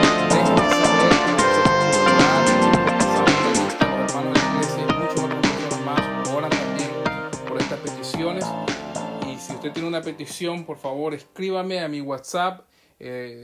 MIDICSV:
0, 0, Header, 1, 8, 480
1, 0, Start_track
1, 0, Tempo, 540541
1, 1467, Time_signature, 4, 2, 24, 8
1, 11707, End_track
2, 0, Start_track
2, 0, Title_t, "Trumpet section"
2, 0, Program_c, 0, 61
2, 0, Note_on_c, 0, 75, 110
2, 267, Note_off_c, 0, 75, 0
2, 508, Note_on_c, 0, 74, 121
2, 1135, Note_off_c, 0, 74, 0
2, 1168, Note_on_c, 0, 74, 77
2, 1226, Note_off_c, 0, 74, 0
2, 1227, Note_on_c, 0, 72, 116
2, 2907, Note_off_c, 0, 72, 0
2, 11707, End_track
3, 0, Start_track
3, 0, Title_t, "Clean electric guitar"
3, 0, Program_c, 1, 27
3, 0, Note_on_c, 1, 65, 95
3, 0, Note_on_c, 1, 69, 87
3, 0, Note_on_c, 1, 72, 74
3, 0, Note_on_c, 1, 74, 103
3, 265, Note_off_c, 1, 65, 0
3, 267, Note_off_c, 1, 69, 0
3, 269, Note_off_c, 1, 72, 0
3, 270, Note_off_c, 1, 74, 0
3, 983, Note_on_c, 1, 65, 95
3, 987, Note_on_c, 1, 69, 82
3, 993, Note_on_c, 1, 72, 77
3, 994, Note_on_c, 1, 74, 103
3, 1170, Note_off_c, 1, 65, 0
3, 1172, Note_off_c, 1, 69, 0
3, 1174, Note_off_c, 1, 72, 0
3, 1176, Note_off_c, 1, 74, 0
3, 1223, Note_on_c, 1, 65, 98
3, 1226, Note_on_c, 1, 69, 92
3, 1233, Note_on_c, 1, 70, 80
3, 1234, Note_on_c, 1, 72, 113
3, 1705, Note_off_c, 1, 65, 0
3, 1707, Note_off_c, 1, 69, 0
3, 1709, Note_off_c, 1, 70, 0
3, 1710, Note_off_c, 1, 72, 0
3, 1831, Note_on_c, 1, 65, 88
3, 1838, Note_on_c, 1, 69, 76
3, 1839, Note_on_c, 1, 70, 86
3, 1846, Note_on_c, 1, 74, 92
3, 2185, Note_off_c, 1, 65, 0
3, 2186, Note_off_c, 1, 69, 0
3, 2188, Note_off_c, 1, 70, 0
3, 2190, Note_off_c, 1, 74, 0
3, 2902, Note_on_c, 1, 65, 96
3, 2905, Note_on_c, 1, 69, 89
3, 2912, Note_on_c, 1, 70, 80
3, 2912, Note_on_c, 1, 72, 107
3, 3089, Note_off_c, 1, 65, 0
3, 3091, Note_off_c, 1, 69, 0
3, 3093, Note_off_c, 1, 70, 0
3, 3094, Note_off_c, 1, 72, 0
3, 3384, Note_on_c, 1, 63, 111
3, 3389, Note_on_c, 1, 70, 102
3, 3394, Note_on_c, 1, 74, 121
3, 3626, Note_off_c, 1, 63, 0
3, 3628, Note_off_c, 1, 70, 0
3, 3630, Note_off_c, 1, 74, 0
3, 3865, Note_on_c, 1, 63, 88
3, 3870, Note_on_c, 1, 70, 82
3, 3876, Note_on_c, 1, 74, 96
3, 4106, Note_off_c, 1, 63, 0
3, 4108, Note_off_c, 1, 70, 0
3, 4111, Note_off_c, 1, 74, 0
3, 4343, Note_on_c, 1, 63, 92
3, 4350, Note_on_c, 1, 70, 83
3, 4354, Note_on_c, 1, 75, 102
3, 4530, Note_off_c, 1, 63, 0
3, 4533, Note_off_c, 1, 70, 0
3, 4535, Note_off_c, 1, 75, 0
3, 5303, Note_on_c, 1, 63, 110
3, 5308, Note_on_c, 1, 70, 100
3, 5314, Note_on_c, 1, 74, 123
3, 5545, Note_off_c, 1, 63, 0
3, 5548, Note_off_c, 1, 70, 0
3, 5550, Note_off_c, 1, 74, 0
3, 5784, Note_on_c, 1, 63, 88
3, 5788, Note_on_c, 1, 70, 82
3, 5794, Note_on_c, 1, 74, 97
3, 6025, Note_off_c, 1, 63, 0
3, 6028, Note_off_c, 1, 70, 0
3, 6030, Note_off_c, 1, 74, 0
3, 6265, Note_on_c, 1, 63, 92
3, 6270, Note_on_c, 1, 70, 82
3, 6275, Note_on_c, 1, 77, 96
3, 6451, Note_off_c, 1, 63, 0
3, 6453, Note_off_c, 1, 70, 0
3, 6456, Note_off_c, 1, 77, 0
3, 11707, End_track
4, 0, Start_track
4, 0, Title_t, "Violin section"
4, 0, Program_c, 2, 48
4, 0, Note_on_c, 2, 60, 77
4, 0, Note_on_c, 2, 72, 73
4, 0, Note_on_c, 2, 77, 86
4, 0, Note_on_c, 2, 81, 70
4, 1208, Note_off_c, 2, 60, 0
4, 1209, Note_off_c, 2, 77, 0
4, 1226, Note_on_c, 2, 65, 73
4, 1227, Note_on_c, 2, 55, 83
4, 1227, Note_on_c, 2, 58, 71
4, 3350, Note_off_c, 2, 72, 0
4, 3351, Note_off_c, 2, 81, 0
4, 3365, Note_off_c, 2, 55, 0
4, 3365, Note_off_c, 2, 58, 0
4, 3365, Note_off_c, 2, 65, 0
4, 3387, Note_on_c, 2, 70, 68
4, 3389, Note_on_c, 2, 60, 72
4, 3389, Note_on_c, 2, 74, 66
4, 7192, Note_off_c, 2, 60, 0
4, 7192, Note_off_c, 2, 70, 0
4, 7192, Note_off_c, 2, 74, 0
4, 7224, Note_on_c, 2, 62, 69
4, 7224, Note_on_c, 2, 77, 76
4, 7225, Note_on_c, 2, 69, 62
4, 7225, Note_on_c, 2, 72, 64
4, 8889, Note_off_c, 2, 62, 0
4, 8889, Note_off_c, 2, 69, 0
4, 8889, Note_off_c, 2, 77, 0
4, 8905, Note_on_c, 2, 65, 64
4, 8906, Note_on_c, 2, 69, 65
4, 8907, Note_on_c, 2, 58, 63
4, 8908, Note_on_c, 2, 55, 70
4, 11030, Note_off_c, 2, 72, 0
4, 11044, Note_off_c, 2, 65, 0
4, 11045, Note_off_c, 2, 58, 0
4, 11045, Note_off_c, 2, 69, 0
4, 11046, Note_off_c, 2, 55, 0
4, 11707, End_track
5, 0, Start_track
5, 0, Title_t, "Analog polysynth"
5, 0, Program_c, 3, 90
5, 0, Note_on_c, 3, 50, 71
5, 0, Note_on_c, 3, 53, 79
5, 0, Note_on_c, 3, 60, 73
5, 0, Note_on_c, 3, 69, 86
5, 364, Note_off_c, 3, 53, 0
5, 365, Note_off_c, 3, 60, 0
5, 366, Note_off_c, 3, 50, 0
5, 368, Note_off_c, 3, 69, 0
5, 389, Note_on_c, 3, 53, 92
5, 393, Note_on_c, 3, 60, 83
5, 401, Note_on_c, 3, 62, 80
5, 406, Note_on_c, 3, 69, 99
5, 957, Note_off_c, 3, 53, 0
5, 959, Note_off_c, 3, 60, 0
5, 963, Note_off_c, 3, 62, 0
5, 965, Note_off_c, 3, 69, 0
5, 1111, Note_on_c, 3, 53, 94
5, 1115, Note_on_c, 3, 60, 86
5, 1117, Note_on_c, 3, 62, 85
5, 1120, Note_on_c, 3, 69, 98
5, 1185, Note_off_c, 3, 53, 0
5, 1186, Note_off_c, 3, 60, 0
5, 1188, Note_off_c, 3, 62, 0
5, 1189, Note_off_c, 3, 69, 0
5, 1833, Note_on_c, 3, 53, 77
5, 1836, Note_on_c, 3, 58, 70
5, 1838, Note_on_c, 3, 60, 71
5, 1843, Note_on_c, 3, 81, 85
5, 2284, Note_off_c, 3, 53, 0
5, 2285, Note_off_c, 3, 58, 0
5, 2286, Note_off_c, 3, 60, 0
5, 2289, Note_off_c, 3, 81, 0
5, 2310, Note_on_c, 3, 53, 86
5, 2316, Note_on_c, 3, 58, 81
5, 2321, Note_on_c, 3, 60, 83
5, 2326, Note_on_c, 3, 81, 99
5, 2877, Note_off_c, 3, 53, 0
5, 2880, Note_off_c, 3, 58, 0
5, 2883, Note_off_c, 3, 60, 0
5, 2885, Note_off_c, 3, 81, 0
5, 3031, Note_on_c, 3, 53, 93
5, 3035, Note_on_c, 3, 58, 85
5, 3037, Note_on_c, 3, 60, 88
5, 3041, Note_on_c, 3, 69, 102
5, 3105, Note_off_c, 3, 53, 0
5, 3106, Note_off_c, 3, 58, 0
5, 3107, Note_off_c, 3, 60, 0
5, 3110, Note_off_c, 3, 69, 0
5, 3754, Note_on_c, 3, 51, 77
5, 3757, Note_on_c, 3, 60, 68
5, 3760, Note_on_c, 3, 74, 69
5, 3763, Note_on_c, 3, 70, 83
5, 4204, Note_off_c, 3, 51, 0
5, 4206, Note_off_c, 3, 60, 0
5, 4207, Note_off_c, 3, 74, 0
5, 4209, Note_off_c, 3, 70, 0
5, 4231, Note_on_c, 3, 51, 86
5, 4235, Note_on_c, 3, 60, 83
5, 4247, Note_on_c, 3, 70, 94
5, 4797, Note_off_c, 3, 51, 0
5, 4800, Note_off_c, 3, 60, 0
5, 4806, Note_off_c, 3, 70, 0
5, 4951, Note_on_c, 3, 51, 89
5, 4955, Note_on_c, 3, 60, 80
5, 4958, Note_on_c, 3, 62, 81
5, 4962, Note_on_c, 3, 70, 95
5, 5025, Note_off_c, 3, 51, 0
5, 5027, Note_off_c, 3, 60, 0
5, 5028, Note_off_c, 3, 62, 0
5, 5030, Note_off_c, 3, 70, 0
5, 5672, Note_on_c, 3, 51, 73
5, 5676, Note_on_c, 3, 60, 67
5, 5679, Note_on_c, 3, 74, 68
5, 5683, Note_on_c, 3, 70, 82
5, 6123, Note_off_c, 3, 51, 0
5, 6125, Note_off_c, 3, 60, 0
5, 6127, Note_off_c, 3, 74, 0
5, 6129, Note_off_c, 3, 70, 0
5, 6149, Note_on_c, 3, 51, 85
5, 6155, Note_on_c, 3, 60, 79
5, 6161, Note_on_c, 3, 74, 79
5, 6167, Note_on_c, 3, 70, 95
5, 6716, Note_off_c, 3, 51, 0
5, 6719, Note_off_c, 3, 60, 0
5, 6722, Note_off_c, 3, 74, 0
5, 6725, Note_off_c, 3, 70, 0
5, 6873, Note_on_c, 3, 51, 84
5, 6875, Note_on_c, 3, 60, 83
5, 6879, Note_on_c, 3, 62, 78
5, 6882, Note_on_c, 3, 70, 94
5, 6945, Note_off_c, 3, 51, 0
5, 6946, Note_off_c, 3, 60, 0
5, 6949, Note_off_c, 3, 62, 0
5, 6950, Note_off_c, 3, 70, 0
5, 7595, Note_on_c, 3, 53, 71
5, 7599, Note_on_c, 3, 60, 65
5, 7601, Note_on_c, 3, 62, 67
5, 7605, Note_on_c, 3, 69, 83
5, 8045, Note_off_c, 3, 53, 0
5, 8047, Note_off_c, 3, 60, 0
5, 8048, Note_off_c, 3, 62, 0
5, 8050, Note_off_c, 3, 69, 0
5, 8070, Note_on_c, 3, 53, 83
5, 8076, Note_on_c, 3, 60, 75
5, 8082, Note_on_c, 3, 62, 79
5, 8086, Note_on_c, 3, 69, 94
5, 8637, Note_off_c, 3, 53, 0
5, 8640, Note_off_c, 3, 60, 0
5, 8643, Note_off_c, 3, 62, 0
5, 8645, Note_off_c, 3, 69, 0
5, 8793, Note_on_c, 3, 53, 85
5, 8796, Note_on_c, 3, 60, 79
5, 8799, Note_on_c, 3, 62, 77
5, 8802, Note_on_c, 3, 69, 93
5, 8865, Note_off_c, 3, 53, 0
5, 8867, Note_off_c, 3, 60, 0
5, 8869, Note_off_c, 3, 62, 0
5, 8870, Note_off_c, 3, 69, 0
5, 9513, Note_on_c, 3, 53, 72
5, 9516, Note_on_c, 3, 58, 64
5, 9519, Note_on_c, 3, 60, 67
5, 9522, Note_on_c, 3, 69, 81
5, 9964, Note_off_c, 3, 53, 0
5, 9965, Note_off_c, 3, 58, 0
5, 9967, Note_off_c, 3, 60, 0
5, 9968, Note_off_c, 3, 69, 0
5, 9990, Note_on_c, 3, 53, 80
5, 9994, Note_on_c, 3, 58, 76
5, 10000, Note_on_c, 3, 60, 77
5, 10008, Note_on_c, 3, 69, 94
5, 10557, Note_off_c, 3, 53, 0
5, 10559, Note_off_c, 3, 58, 0
5, 10562, Note_off_c, 3, 60, 0
5, 10566, Note_off_c, 3, 69, 0
5, 11707, End_track
6, 0, Start_track
6, 0, Title_t, "Slap bass"
6, 0, Program_c, 4, 36
6, 27, Note_on_c, 4, 38, 89
6, 231, Note_off_c, 4, 38, 0
6, 269, Note_on_c, 4, 33, 91
6, 508, Note_off_c, 4, 33, 0
6, 508, Note_on_c, 4, 38, 100
6, 616, Note_off_c, 4, 38, 0
6, 750, Note_on_c, 4, 33, 101
6, 952, Note_off_c, 4, 33, 0
6, 988, Note_on_c, 4, 38, 88
6, 1096, Note_off_c, 4, 38, 0
6, 1230, Note_on_c, 4, 43, 89
6, 1432, Note_off_c, 4, 43, 0
6, 1467, Note_on_c, 4, 31, 103
6, 1671, Note_off_c, 4, 31, 0
6, 1709, Note_on_c, 4, 43, 92
6, 1912, Note_off_c, 4, 43, 0
6, 1948, Note_on_c, 4, 31, 89
6, 2151, Note_off_c, 4, 31, 0
6, 2190, Note_on_c, 4, 43, 91
6, 2392, Note_off_c, 4, 43, 0
6, 2428, Note_on_c, 4, 31, 87
6, 2536, Note_off_c, 4, 31, 0
6, 2668, Note_on_c, 4, 43, 89
6, 2871, Note_off_c, 4, 43, 0
6, 2909, Note_on_c, 4, 31, 106
6, 3017, Note_off_c, 4, 31, 0
6, 3150, Note_on_c, 4, 43, 91
6, 3257, Note_off_c, 4, 43, 0
6, 3389, Note_on_c, 4, 36, 98
6, 3592, Note_off_c, 4, 36, 0
6, 3628, Note_on_c, 4, 48, 83
6, 3831, Note_off_c, 4, 48, 0
6, 3869, Note_on_c, 4, 36, 82
6, 4072, Note_off_c, 4, 36, 0
6, 4109, Note_on_c, 4, 48, 85
6, 4349, Note_on_c, 4, 36, 95
6, 4362, Note_off_c, 4, 48, 0
6, 4456, Note_off_c, 4, 36, 0
6, 4591, Note_on_c, 4, 48, 91
6, 4793, Note_off_c, 4, 48, 0
6, 4829, Note_on_c, 4, 36, 85
6, 4937, Note_off_c, 4, 36, 0
6, 5069, Note_on_c, 4, 48, 82
6, 5272, Note_off_c, 4, 48, 0
6, 5309, Note_on_c, 4, 36, 95
6, 5512, Note_off_c, 4, 36, 0
6, 5549, Note_on_c, 4, 48, 83
6, 5752, Note_off_c, 4, 48, 0
6, 5789, Note_on_c, 4, 36, 81
6, 5992, Note_off_c, 4, 36, 0
6, 6030, Note_on_c, 4, 48, 87
6, 6268, Note_on_c, 4, 36, 94
6, 6281, Note_off_c, 4, 48, 0
6, 6376, Note_off_c, 4, 36, 0
6, 6508, Note_on_c, 4, 48, 93
6, 6711, Note_off_c, 4, 48, 0
6, 6747, Note_on_c, 4, 36, 81
6, 6856, Note_off_c, 4, 36, 0
6, 6988, Note_on_c, 4, 48, 78
6, 7191, Note_off_c, 4, 48, 0
6, 7228, Note_on_c, 4, 38, 95
6, 7431, Note_off_c, 4, 38, 0
6, 7468, Note_on_c, 4, 33, 84
6, 7671, Note_off_c, 4, 33, 0
6, 7707, Note_on_c, 4, 38, 82
6, 7911, Note_off_c, 4, 38, 0
6, 7949, Note_on_c, 4, 33, 84
6, 8188, Note_off_c, 4, 33, 0
6, 8188, Note_on_c, 4, 38, 89
6, 8296, Note_off_c, 4, 38, 0
6, 8428, Note_on_c, 4, 33, 95
6, 8631, Note_off_c, 4, 33, 0
6, 8667, Note_on_c, 4, 38, 77
6, 8775, Note_off_c, 4, 38, 0
6, 8907, Note_on_c, 4, 43, 79
6, 9111, Note_off_c, 4, 43, 0
6, 9147, Note_on_c, 4, 31, 89
6, 9351, Note_off_c, 4, 31, 0
6, 9388, Note_on_c, 4, 43, 78
6, 9591, Note_off_c, 4, 43, 0
6, 9627, Note_on_c, 4, 31, 78
6, 9831, Note_off_c, 4, 31, 0
6, 9866, Note_on_c, 4, 43, 80
6, 10107, Note_on_c, 4, 31, 87
6, 10120, Note_off_c, 4, 43, 0
6, 10216, Note_off_c, 4, 31, 0
6, 10347, Note_on_c, 4, 43, 88
6, 10551, Note_off_c, 4, 43, 0
6, 10588, Note_on_c, 4, 31, 78
6, 10696, Note_off_c, 4, 31, 0
6, 10827, Note_on_c, 4, 43, 76
6, 11031, Note_off_c, 4, 43, 0
6, 11707, End_track
7, 0, Start_track
7, 0, Title_t, "Muted clean electric guitar strokes"
7, 634, Note_on_c, 9, 29, 123
7, 723, Note_off_c, 9, 29, 0
7, 743, Note_on_c, 9, 29, 93
7, 832, Note_off_c, 9, 29, 0
7, 875, Note_on_c, 9, 29, 34
7, 964, Note_off_c, 9, 29, 0
7, 2552, Note_on_c, 9, 29, 123
7, 2641, Note_off_c, 9, 29, 0
7, 2662, Note_on_c, 9, 29, 96
7, 2751, Note_off_c, 9, 29, 0
7, 2793, Note_on_c, 9, 29, 35
7, 2882, Note_off_c, 9, 29, 0
7, 3275, Note_on_c, 9, 29, 37
7, 3364, Note_off_c, 9, 29, 0
7, 4715, Note_on_c, 9, 29, 85
7, 4804, Note_off_c, 9, 29, 0
7, 4825, Note_on_c, 9, 29, 33
7, 4914, Note_off_c, 9, 29, 0
7, 6635, Note_on_c, 9, 29, 82
7, 6724, Note_off_c, 9, 29, 0
7, 6746, Note_on_c, 9, 29, 33
7, 6834, Note_off_c, 9, 29, 0
7, 11707, End_track
8, 0, Start_track
8, 0, Title_t, "Drums"
8, 28, Note_on_c, 9, 36, 113
8, 28, Note_on_c, 9, 38, 123
8, 34, Note_on_c, 9, 82, 50
8, 117, Note_off_c, 9, 36, 0
8, 117, Note_off_c, 9, 38, 0
8, 123, Note_off_c, 9, 82, 0
8, 164, Note_on_c, 9, 82, 23
8, 253, Note_off_c, 9, 82, 0
8, 268, Note_on_c, 9, 46, 100
8, 274, Note_on_c, 9, 82, 82
8, 357, Note_off_c, 9, 46, 0
8, 362, Note_off_c, 9, 82, 0
8, 405, Note_on_c, 9, 82, 33
8, 494, Note_off_c, 9, 82, 0
8, 508, Note_on_c, 9, 36, 120
8, 515, Note_on_c, 9, 82, 46
8, 597, Note_off_c, 9, 36, 0
8, 603, Note_off_c, 9, 82, 0
8, 647, Note_on_c, 9, 82, 24
8, 735, Note_off_c, 9, 82, 0
8, 749, Note_on_c, 9, 46, 98
8, 755, Note_on_c, 9, 82, 78
8, 838, Note_off_c, 9, 46, 0
8, 843, Note_off_c, 9, 82, 0
8, 886, Note_on_c, 9, 82, 37
8, 975, Note_off_c, 9, 82, 0
8, 988, Note_on_c, 9, 36, 114
8, 989, Note_on_c, 9, 38, 120
8, 995, Note_on_c, 9, 82, 46
8, 1077, Note_off_c, 9, 36, 0
8, 1077, Note_off_c, 9, 38, 0
8, 1084, Note_off_c, 9, 82, 0
8, 1120, Note_on_c, 9, 38, 35
8, 1126, Note_on_c, 9, 82, 23
8, 1209, Note_off_c, 9, 38, 0
8, 1215, Note_off_c, 9, 82, 0
8, 1230, Note_on_c, 9, 46, 103
8, 1235, Note_on_c, 9, 82, 81
8, 1319, Note_off_c, 9, 46, 0
8, 1324, Note_off_c, 9, 82, 0
8, 1365, Note_on_c, 9, 82, 37
8, 1454, Note_off_c, 9, 82, 0
8, 1468, Note_on_c, 9, 36, 120
8, 1474, Note_on_c, 9, 82, 50
8, 1557, Note_off_c, 9, 36, 0
8, 1563, Note_off_c, 9, 82, 0
8, 1605, Note_on_c, 9, 82, 25
8, 1694, Note_off_c, 9, 82, 0
8, 1709, Note_on_c, 9, 46, 103
8, 1715, Note_on_c, 9, 82, 83
8, 1798, Note_off_c, 9, 46, 0
8, 1804, Note_off_c, 9, 82, 0
8, 1845, Note_on_c, 9, 82, 36
8, 1934, Note_off_c, 9, 82, 0
8, 1948, Note_on_c, 9, 36, 117
8, 1948, Note_on_c, 9, 38, 127
8, 1954, Note_on_c, 9, 82, 49
8, 2037, Note_off_c, 9, 36, 0
8, 2037, Note_off_c, 9, 38, 0
8, 2043, Note_off_c, 9, 82, 0
8, 2085, Note_on_c, 9, 82, 24
8, 2173, Note_off_c, 9, 82, 0
8, 2188, Note_on_c, 9, 38, 38
8, 2189, Note_on_c, 9, 46, 102
8, 2195, Note_on_c, 9, 82, 84
8, 2277, Note_off_c, 9, 38, 0
8, 2278, Note_off_c, 9, 46, 0
8, 2283, Note_off_c, 9, 82, 0
8, 2325, Note_on_c, 9, 82, 35
8, 2414, Note_off_c, 9, 82, 0
8, 2428, Note_on_c, 9, 36, 125
8, 2435, Note_on_c, 9, 82, 49
8, 2517, Note_off_c, 9, 36, 0
8, 2523, Note_off_c, 9, 82, 0
8, 2564, Note_on_c, 9, 82, 24
8, 2653, Note_off_c, 9, 82, 0
8, 2667, Note_on_c, 9, 46, 100
8, 2668, Note_on_c, 9, 36, 58
8, 2673, Note_on_c, 9, 82, 79
8, 2756, Note_off_c, 9, 46, 0
8, 2757, Note_off_c, 9, 36, 0
8, 2762, Note_off_c, 9, 82, 0
8, 2804, Note_on_c, 9, 82, 36
8, 2893, Note_off_c, 9, 82, 0
8, 2908, Note_on_c, 9, 38, 122
8, 2909, Note_on_c, 9, 36, 114
8, 2915, Note_on_c, 9, 82, 47
8, 2997, Note_off_c, 9, 36, 0
8, 2997, Note_off_c, 9, 38, 0
8, 3003, Note_off_c, 9, 82, 0
8, 3044, Note_on_c, 9, 82, 24
8, 3133, Note_off_c, 9, 82, 0
8, 3148, Note_on_c, 9, 46, 110
8, 3153, Note_on_c, 9, 82, 83
8, 3237, Note_off_c, 9, 46, 0
8, 3242, Note_off_c, 9, 82, 0
8, 3283, Note_on_c, 9, 82, 36
8, 3372, Note_off_c, 9, 82, 0
8, 3389, Note_on_c, 9, 36, 121
8, 3478, Note_off_c, 9, 36, 0
8, 3627, Note_on_c, 9, 46, 103
8, 3716, Note_off_c, 9, 46, 0
8, 3867, Note_on_c, 9, 38, 125
8, 3869, Note_on_c, 9, 36, 114
8, 3956, Note_off_c, 9, 38, 0
8, 3958, Note_off_c, 9, 36, 0
8, 4108, Note_on_c, 9, 46, 102
8, 4197, Note_off_c, 9, 46, 0
8, 4349, Note_on_c, 9, 36, 118
8, 4438, Note_off_c, 9, 36, 0
8, 4588, Note_on_c, 9, 46, 100
8, 4677, Note_off_c, 9, 46, 0
8, 4826, Note_on_c, 9, 38, 118
8, 4828, Note_on_c, 9, 36, 107
8, 4915, Note_off_c, 9, 38, 0
8, 4917, Note_off_c, 9, 36, 0
8, 4958, Note_on_c, 9, 38, 37
8, 5046, Note_off_c, 9, 38, 0
8, 5069, Note_on_c, 9, 46, 105
8, 5157, Note_off_c, 9, 46, 0
8, 5308, Note_on_c, 9, 36, 114
8, 5397, Note_off_c, 9, 36, 0
8, 5549, Note_on_c, 9, 46, 104
8, 5638, Note_off_c, 9, 46, 0
8, 5788, Note_on_c, 9, 36, 114
8, 5788, Note_on_c, 9, 38, 124
8, 5877, Note_off_c, 9, 36, 0
8, 5877, Note_off_c, 9, 38, 0
8, 6028, Note_on_c, 9, 38, 36
8, 6028, Note_on_c, 9, 46, 102
8, 6116, Note_off_c, 9, 38, 0
8, 6117, Note_off_c, 9, 46, 0
8, 6268, Note_on_c, 9, 36, 121
8, 6357, Note_off_c, 9, 36, 0
8, 6508, Note_on_c, 9, 36, 59
8, 6508, Note_on_c, 9, 46, 100
8, 6597, Note_off_c, 9, 36, 0
8, 6597, Note_off_c, 9, 46, 0
8, 6748, Note_on_c, 9, 36, 111
8, 6748, Note_on_c, 9, 38, 112
8, 6836, Note_off_c, 9, 38, 0
8, 6837, Note_off_c, 9, 36, 0
8, 6987, Note_on_c, 9, 46, 105
8, 7076, Note_off_c, 9, 46, 0
8, 7228, Note_on_c, 9, 36, 120
8, 7316, Note_off_c, 9, 36, 0
8, 7467, Note_on_c, 9, 46, 100
8, 7556, Note_off_c, 9, 46, 0
8, 7706, Note_on_c, 9, 38, 117
8, 7708, Note_on_c, 9, 36, 116
8, 7795, Note_off_c, 9, 38, 0
8, 7796, Note_off_c, 9, 36, 0
8, 7947, Note_on_c, 9, 46, 100
8, 8036, Note_off_c, 9, 46, 0
8, 8188, Note_on_c, 9, 36, 119
8, 8276, Note_off_c, 9, 36, 0
8, 8426, Note_on_c, 9, 46, 99
8, 8515, Note_off_c, 9, 46, 0
8, 8665, Note_on_c, 9, 38, 109
8, 8667, Note_on_c, 9, 36, 113
8, 8754, Note_off_c, 9, 38, 0
8, 8756, Note_off_c, 9, 36, 0
8, 8796, Note_on_c, 9, 38, 35
8, 8885, Note_off_c, 9, 38, 0
8, 8906, Note_on_c, 9, 46, 101
8, 8995, Note_off_c, 9, 46, 0
8, 9147, Note_on_c, 9, 36, 115
8, 9236, Note_off_c, 9, 36, 0
8, 9387, Note_on_c, 9, 46, 95
8, 9476, Note_off_c, 9, 46, 0
8, 9625, Note_on_c, 9, 38, 112
8, 9627, Note_on_c, 9, 36, 107
8, 9714, Note_off_c, 9, 38, 0
8, 9716, Note_off_c, 9, 36, 0
8, 9866, Note_on_c, 9, 38, 33
8, 9867, Note_on_c, 9, 46, 98
8, 9955, Note_off_c, 9, 38, 0
8, 9956, Note_off_c, 9, 46, 0
8, 10107, Note_on_c, 9, 36, 115
8, 10196, Note_off_c, 9, 36, 0
8, 10348, Note_on_c, 9, 36, 58
8, 10348, Note_on_c, 9, 46, 97
8, 10436, Note_off_c, 9, 36, 0
8, 10437, Note_off_c, 9, 46, 0
8, 10587, Note_on_c, 9, 36, 110
8, 10587, Note_on_c, 9, 38, 105
8, 10676, Note_off_c, 9, 36, 0
8, 10676, Note_off_c, 9, 38, 0
8, 10829, Note_on_c, 9, 46, 99
8, 10918, Note_off_c, 9, 46, 0
8, 11707, End_track
0, 0, End_of_file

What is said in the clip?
déjeme saber para nosotros poder orar. Nosotros pasamos la lista a los hermanos en la iglesia y muchas otras personas más oran también por estas peticiones. Y si usted tiene una petición, por favor escríbame a mi WhatsApp, eh,